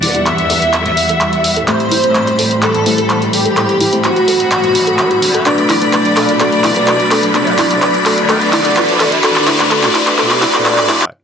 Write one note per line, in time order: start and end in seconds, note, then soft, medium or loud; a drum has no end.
0.00 1.64 E2 medium
0.00 5.42 E3 medium
0.00 5.42 G3 medium
0.00 0.12 B3 medium
0.00 0.12 E4 medium
0.00 0.08 E4 loud
0.00 0.12 G4 medium
0.00 0.17 D5 loud
0.00 0.17 D5 medium
0.00 1.66 E5 medium
0.00 1.64 F#5 medium
0.00 open hi-hat loud
0.00 riser medium
0.15 0.33 B3 medium
0.15 0.33 E4 medium
0.15 0.33 G4 medium
0.15 0.33 D5 loud
0.15 closed hi-hat medium
0.26 0.35 B4 medium
0.26 1.59 E5 loud
0.26 clap medium
0.26 closed hi-hat soft
0.38 closed hi-hat soft
0.50 0.58 A4 loud
0.50 open hi-hat loud
0.62 closed hi-hat medium
0.73 0.82 D5 medium
0.73 clap medium
0.73 closed hi-hat medium
0.86 0.94 A3 medium
0.86 closed hi-hat soft
0.97 open hi-hat loud
1.09 1.14 A4 loud
1.09 closed hi-hat medium
1.21 clap medium
1.21 closed hi-hat soft
1.33 1.38 G4 medium
1.33 closed hi-hat soft
1.44 open hi-hat loud
1.56 1.65 A4 loud
1.56 closed hi-hat soft
1.68 5.42 A2 medium
1.68 2.01 A3 medium
1.68 5.42 C4 medium
1.68 2.01 E4 medium
1.68 2.01 G4 medium
1.68 1.73 A4 loud
1.68 2.01 C5 loud
1.68 2.53 C5 loud
1.68 11.05 B5 medium
1.68 clap medium
1.68 closed hi-hat soft
1.80 closed hi-hat soft
1.91 1.97 E4 loud
1.91 open hi-hat loud
2.04 2.83 A3 medium
2.04 2.83 E4 medium
2.04 2.83 G4 medium
2.04 2.83 C5 loud
2.04 closed hi-hat soft
2.15 2.24 B4 medium
2.15 clap medium
2.15 closed hi-hat soft
2.27 closed hi-hat soft
2.39 2.47 A4 loud
2.39 open hi-hat loud
2.51 closed hi-hat soft
2.62 3.24 A4 loud
2.62 2.71 D5 medium
2.62 clap medium
2.62 closed hi-hat soft
2.75 2.83 A3 medium
2.75 closed hi-hat soft
2.86 3.54 A3 medium
2.86 3.54 E4 medium
2.86 3.54 G4 medium
2.86 3.54 C5 medium
2.86 open hi-hat loud
2.98 3.03 A4 loud
2.98 closed hi-hat medium
3.10 clap medium
3.10 closed hi-hat medium
3.22 3.27 G4 medium
3.22 closed hi-hat soft
3.33 3.95 G4 loud
3.33 open hi-hat loud
3.45 3.54 A4 loud
3.45 closed hi-hat medium
3.57 3.90 A3 medium
3.57 3.90 E4 medium
3.57 3.90 G4 medium
3.57 3.62 A4 loud
3.57 3.90 C5 medium
3.57 clap medium
3.57 closed hi-hat soft
3.69 closed hi-hat soft
3.80 3.86 E4 loud
3.80 open hi-hat loud
3.93 4.11 A3 medium
3.93 4.11 E4 medium
3.93 4.11 G4 medium
3.93 4.11 C5 loud
3.93 closed hi-hat soft
4.04 5.37 F#4 loud
4.04 4.13 B4 medium
4.04 clap medium
4.04 closed hi-hat soft
4.16 closed hi-hat soft
4.28 4.36 A4 loud
4.28 open hi-hat loud
4.40 closed hi-hat soft
4.51 4.60 D5 medium
4.51 clap medium
4.51 closed hi-hat soft
4.63 4.72 A3 medium
4.63 closed hi-hat soft
4.75 open hi-hat loud
4.87 4.92 A4 loud
4.87 closed hi-hat medium
4.99 clap medium
4.99 closed hi-hat soft
5.11 5.16 G4 medium
5.11 closed hi-hat soft
5.22 open hi-hat loud
5.34 5.42 A4 loud
5.34 closed hi-hat soft
5.46 9.20 B2 medium
5.46 9.20 F#3 medium
5.46 9.20 A3 medium
5.46 5.79 A3 medium
5.46 5.79 D4 medium
5.46 9.20 D4 medium
5.46 5.79 F#4 medium
5.46 5.51 A4 medium
5.46 5.79 B4 medium
5.46 6.31 D5 medium
5.46 clap medium
5.46 closed hi-hat soft
5.58 closed hi-hat soft
5.69 5.75 E4 medium
5.69 clap medium
5.69 open hi-hat loud
5.82 6.39 A3 medium
5.82 6.39 D4 medium
5.82 6.39 F#4 medium
5.82 6.39 B4 medium
5.82 closed hi-hat soft
5.93 6.02 B4 medium
5.93 clap medium
5.93 closed hi-hat soft
6.05 closed hi-hat soft
6.17 6.25 A4 medium
6.17 clap medium
6.17 open hi-hat loud
6.29 closed hi-hat soft
6.40 6.73 A3 medium
6.40 6.73 D4 medium
6.40 6.73 F#4 medium
6.40 6.45 A4 medium
6.40 6.73 B4 loud
6.40 7.26 D5 loud
6.40 clap medium
6.40 closed hi-hat medium
6.52 closed hi-hat soft
6.64 6.69 E4 medium
6.64 clap medium
6.64 open hi-hat loud
6.76 7.33 A3 medium
6.76 7.33 D4 medium
6.76 7.33 F#4 medium
6.76 7.33 B4 medium
6.76 closed hi-hat medium
6.88 6.96 B4 medium
6.88 clap medium
6.88 closed hi-hat soft
7.00 closed hi-hat soft
7.11 7.20 A4 medium
7.11 clap medium
7.11 open hi-hat loud
7.23 closed hi-hat soft
7.35 7.68 A3 medium
7.35 7.68 D4 medium
7.35 7.68 F#4 medium
7.35 7.40 A4 medium
7.35 7.68 B4 loud
7.35 8.20 D5 loud
7.35 clap medium
7.35 closed hi-hat medium
7.47 closed hi-hat soft
7.58 7.64 E4 loud
7.58 clap medium
7.58 open hi-hat loud
7.71 8.28 A3 medium
7.71 8.28 D4 medium
7.71 8.28 F#4 medium
7.71 8.28 B4 medium
7.71 closed hi-hat medium
7.82 7.91 B4 medium
7.82 clap medium
7.82 closed hi-hat soft
7.94 closed hi-hat soft
8.06 8.14 A4 medium
8.06 clap medium
8.06 open hi-hat loud
8.18 closed hi-hat medium
8.29 8.62 A3 medium
8.29 8.62 D4 medium
8.29 8.62 F#4 medium
8.29 8.34 A4 loud
8.29 8.62 B4 loud
8.29 9.15 D5 loud
8.29 clap medium
8.29 closed hi-hat medium
8.41 closed hi-hat soft
8.53 8.58 E4 loud
8.53 clap medium
8.53 open hi-hat loud
8.65 9.22 A3 medium
8.65 9.22 D4 medium
8.65 9.22 F#4 medium
8.65 9.22 B4 loud
8.65 closed hi-hat medium
8.77 8.85 B4 medium
8.77 clap medium
8.77 closed hi-hat medium
8.89 closed hi-hat soft
9.00 9.09 A4 loud
9.00 clap medium
9.00 open hi-hat loud
9.12 closed hi-hat medium
9.24 11.05 A2 medium
9.24 11.05 E3 medium
9.24 11.05 G3 medium
9.24 9.57 A3 medium
9.24 11.05 C4 medium
9.24 9.57 D4 medium
9.24 9.57 F#4 medium
9.24 9.29 A4 loud
9.24 9.57 B4 loud
9.24 9.69 D5 loud
9.24 clap medium
9.24 closed hi-hat medium
9.36 clap medium
9.36 closed hi-hat soft
9.47 9.53 E4 loud
9.47 clap loud
9.47 open hi-hat loud
9.60 9.69 A3 medium
9.60 9.69 D4 medium
9.60 9.69 F#4 medium
9.60 9.69 B4 loud
9.60 clap medium
9.60 closed hi-hat medium
9.71 10.04 A3 loud
9.71 10.04 D4 medium
9.71 10.04 F#4 medium
9.71 9.76 A4 medium
9.71 10.04 B4 loud
9.71 10.16 D5 loud
9.71 10.17 D5 loud
9.71 clap medium
9.71 closed hi-hat medium
9.83 clap medium
9.83 closed hi-hat soft
9.95 10.00 E4 loud
9.95 clap medium
9.95 open hi-hat loud
10.07 10.17 A3 medium
10.07 10.17 D4 medium
10.07 10.17 F#4 medium
10.07 10.17 B4 loud
10.07 clap medium
10.07 closed hi-hat medium
10.18 10.51 A3 medium
10.18 10.51 D4 medium
10.18 10.51 F#4 medium
10.18 10.23 A4 loud
10.18 10.51 B4 loud
10.18 10.64 D5 loud
10.18 clap medium
10.18 closed hi-hat medium
10.31 clap medium
10.31 closed hi-hat soft
10.42 10.47 E4 loud
10.42 clap loud
10.42 open hi-hat loud
10.54 10.64 A3 medium
10.54 10.64 D4 medium
10.54 10.64 F#4 medium
10.54 10.64 B4 loud
10.54 clap medium
10.54 closed hi-hat medium
10.65 10.99 A3 medium
10.65 10.99 D4 medium
10.65 10.99 F#4 medium
10.65 10.71 A4 loud
10.65 10.99 B4 loud
10.65 11.05 D5 loud
10.65 clap loud
10.65 closed hi-hat medium
10.78 clap medium
10.78 closed hi-hat soft
10.89 10.94 E4 loud
10.89 clap loud
10.89 open hi-hat loud
11.01 11.05 A3 medium
11.01 11.05 D4 medium
11.01 11.05 F#4 medium
11.01 11.05 B4 loud
11.01 clap medium
11.01 closed hi-hat medium